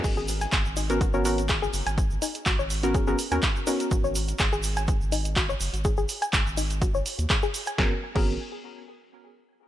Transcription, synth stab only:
X:1
M:4/4
L:1/16
Q:"Swing 16ths" 1/4=124
K:G#m
V:1 name="Synth stab"
[B,CFA]2 z4 z [B,CFA] z [B,CFA] [B,CFA] z4 z | z6 z [B,CFA]2 [B,CFA] z [B,CFA] z2 [B,CFA]2- | [B,CFA]2 z12 z2 | z16 |
[B,CFA] z2 [B,CFA]2 z8 z3 |]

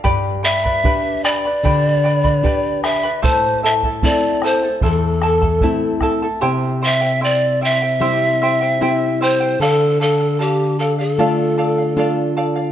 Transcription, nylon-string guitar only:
X:1
M:4/4
L:1/8
Q:1/4=76
K:C
V:1 name="Nylon-string guitar"
G,,2 [DGB]2 D,2 [DGB]2 | A,,2 [A,CE]2 E,,2 [A,CE]2 | C,4 [G,CE]2 [G,CE]2 | D,4 [A,DF]2 [A,DF]2 |]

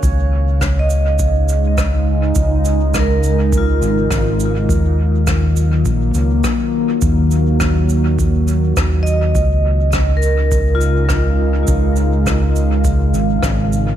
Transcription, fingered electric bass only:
X:1
M:4/4
L:1/8
Q:"Swing 16ths" 1/4=103
K:Dbmix
V:1 name="Fingered electric bass" clef=bass
D,,8 | D,,4- D,, A,,, A,,,2 | E,,4 B,,, D,, z2 | E,,6 E,,2 |
D,,8 | D,,4- D,, A,,, A,,,2 |]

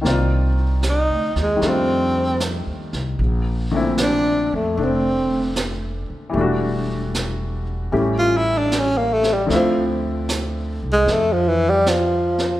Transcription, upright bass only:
X:1
M:4/4
L:1/8
Q:"Swing" 1/4=76
K:Bblyd
V:1 name="Upright bass" clef=bass
C,,2- (3C,, D,, _E,, F,,2- (3F,, E,, C,, | B,,,3 F,, F,,,3 z | E,,,4 A,,,4 | D,,3 C,, F,,4 |]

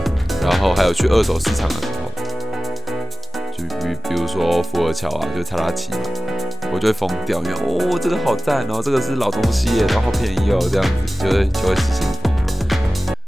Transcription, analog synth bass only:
X:1
M:4/4
L:1/16
Q:"Swing 16ths" 1/4=128
K:Bmix
V:1 name="Analog synth bass" clef=bass
E,,,3 C,, z2 E,,, z2 E,,,3 z C,, z2 | z16 | z16 | z16 |
z16 | B,,,3 A,,, z2 B,,, z2 B,,,4 F,,,3 | F,,,3 E,,, z2 F,,, z2 F,,,3 z F,,,3 |]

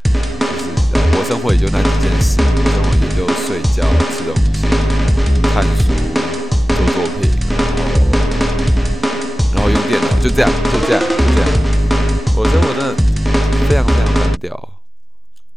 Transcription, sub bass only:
X:1
M:4/4
L:1/16
Q:1/4=167
K:D#phr
V:1 name="Sub bass" clef=bass
z8 z2 G,,, D,, z4 | G,,,8 F,,,2 C,, G,,,4- G,,,- | G,,,3 z6 z G,,, D,, z4 | G,,,8 F,,,2 C,, G,,,4- G,,, |
D,,,3 z6 z D,,, A,,, z4 | D,,,8 C,,2 G,,, D,,,4- D,,,- | D,,,3 z6 z D,,, A,,, z4 | D,,,8 z4 C,,2 G,,, G,,,- |
G,,,6- G,,, z3 G,,, D,, z4 | G,,,8 F,,,2 C,, G,,,4- G,,, |]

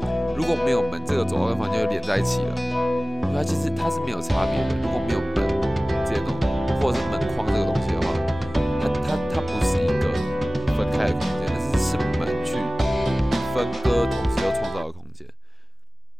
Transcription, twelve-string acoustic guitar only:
X:1
M:4/4
L:1/8
Q:1/4=113
K:Clyd
V:1 name="Twelve-string acoustic guitar"
[B,,E,B,EF] [B,EF] [B,,E,B,EF] [B,EF] [E,B,EF] [B,EF] [B,,E,B,EF] [B,EF] | [B,,E,B,EF] [B,EF] [B,,E,B,EF] [EF] [E,B,EF] [B,EF] [B,,E,B,EF] [B,EF] | [C,E,G,EG] [G,EG] [E,G,EG] [G,EG] [C,E,G,EG] [G,EG] [E,G,EG] [G,EG] | [C,E,G,EG] [G,EG] [E,G,EG] [G,EG] [C,E,G,EG] [G,EG] [E,G,EG] [G,EG] |
[D,B,DF] [B,DF] [D,B,DF] [B,DF] [D,B,DF] [B,DF] [D,B,DF] [B,DF] | [D,B,DF] [B,DF] [D,B,DF] [B,DF] [D,B,DF] [B,DF] [D,B,DF] [B,DF] | [C,E,G,EG] [G,EG] [E,G,EG] [G,EG] [C,E,G,EG] [G,EG] [E,G,EG] [G,EG] |]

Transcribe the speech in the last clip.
如果没有门，这个走道跟房间就连在一起了，就它其实它是没有差别的。如果没有门。这些东或者是门框这个东西的话，它它它不是一个分开的空间，但是是门去分割，同时又创造的空间。